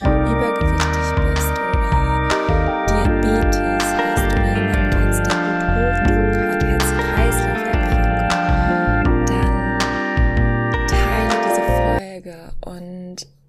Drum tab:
CP |----x--x----x---|----x-------x---|----x-------x---|----x-------x---|
BD |o--o--o--oo--o--|o-o---oo-oo-----|o--o--o--oo--o--|o-o---oo-oo-----|